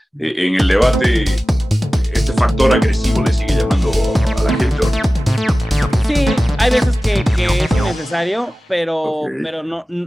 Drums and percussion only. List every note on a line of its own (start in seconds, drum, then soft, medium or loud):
0.59 kick loud
0.59 closed hi-hat medium
0.59 tambourine medium
0.71 closed hi-hat medium
0.82 open hi-hat loud
0.82 mid tom medium
0.82 tambourine medium
0.93 snare soft
0.93 closed hi-hat medium
1.04 kick loud
1.04 snare loud
1.04 closed hi-hat medium
1.04 tambourine medium
1.15 snare medium
1.15 closed hi-hat medium
1.15 mid tom medium
1.26 open hi-hat loud
1.26 tambourine medium
1.37 closed hi-hat soft
1.37 closed hi-hat medium
1.49 kick loud
1.49 closed hi-hat medium
1.49 mid tom medium
1.49 tambourine medium
1.60 closed hi-hat soft
1.60 closed hi-hat medium
1.71 open hi-hat loud
1.71 tambourine medium
1.82 closed hi-hat medium
1.82 mid tom medium
1.93 kick loud
1.93 snare loud
1.93 closed hi-hat medium
1.93 tambourine medium
2.04 closed hi-hat medium
2.04 closed hi-hat soft
2.15 snare soft
2.15 open hi-hat loud
2.15 mid tom medium
2.15 tambourine medium
2.27 closed hi-hat medium
2.38 kick loud
2.38 closed hi-hat medium
2.38 tambourine medium
2.49 closed hi-hat medium
2.49 mid tom medium
2.60 open hi-hat loud
2.60 tambourine medium
2.71 closed hi-hat medium
2.81 kick loud
2.81 snare loud
2.81 closed hi-hat medium
2.81 mid tom medium
2.81 tambourine medium
2.93 closed hi-hat medium
3.04 open hi-hat loud
3.04 tambourine medium
3.16 closed hi-hat medium
3.16 mid tom medium
3.26 kick loud
3.26 closed hi-hat medium
3.26 tambourine medium
3.38 closed hi-hat medium
3.48 open hi-hat loud
3.48 mid tom medium
3.48 tambourine medium
3.60 closed hi-hat medium
3.71 kick loud
3.71 snare loud
3.71 closed hi-hat medium
3.71 open hi-hat medium
3.82 closed hi-hat medium
3.82 mid tom medium
3.93 open hi-hat loud
3.93 tambourine medium
4.04 closed hi-hat medium
4.15 kick loud
4.15 closed hi-hat medium
4.15 mid tom medium
4.15 tambourine medium
4.27 closed hi-hat medium
4.37 open hi-hat loud
4.37 tambourine medium
4.49 snare soft
4.49 closed hi-hat medium
4.49 mid tom medium
4.60 kick loud
4.60 snare loud
4.60 closed hi-hat medium
4.60 tambourine medium
4.71 snare medium
4.71 closed hi-hat medium
4.82 open hi-hat loud
4.82 mid tom medium
4.82 tambourine medium
4.93 closed hi-hat soft
4.93 closed hi-hat medium
5.04 kick loud
5.04 closed hi-hat medium
5.04 tambourine medium
5.15 closed hi-hat soft
5.15 closed hi-hat medium
5.15 mid tom medium
5.26 open hi-hat loud
5.26 tambourine medium
5.38 closed hi-hat medium
5.49 kick loud
5.49 snare loud
5.49 closed hi-hat medium
5.49 mid tom medium
5.49 tambourine medium
5.60 closed hi-hat soft
5.60 closed hi-hat medium
5.70 snare soft
5.70 open hi-hat loud
5.70 tambourine medium
5.82 closed hi-hat medium
5.82 mid tom medium
5.93 kick loud
5.93 closed hi-hat medium
5.93 tambourine medium
6.04 closed hi-hat medium
6.15 open hi-hat loud
6.15 mid tom medium
6.15 tambourine medium
6.27 closed hi-hat medium
6.38 kick loud
6.38 snare loud
6.38 closed hi-hat medium
6.38 tambourine medium
6.49 closed hi-hat medium
6.49 mid tom medium
6.59 snare medium
6.59 open hi-hat loud
6.59 tambourine medium
6.65 snare loud
6.65 tambourine medium
6.71 snare medium
6.71 closed hi-hat medium
6.71 tambourine medium
6.76 snare medium
6.76 tambourine medium
6.82 kick loud
6.82 closed hi-hat medium
6.82 mid tom medium
6.82 tambourine medium
6.93 closed hi-hat medium
7.04 open hi-hat loud
7.04 tambourine medium
7.16 closed hi-hat medium
7.16 mid tom medium
7.26 kick loud
7.26 snare loud
7.26 closed hi-hat medium
7.26 open hi-hat medium
7.38 closed hi-hat medium
7.49 open hi-hat loud
7.49 mid tom medium
7.49 tambourine medium
7.60 closed hi-hat medium
7.71 kick loud
7.71 crash medium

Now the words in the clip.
en el debate, ¿este factor agresivo le sigue llamando a la gente o no? Sí, hay veces que, que es innecesario, pero, pero no,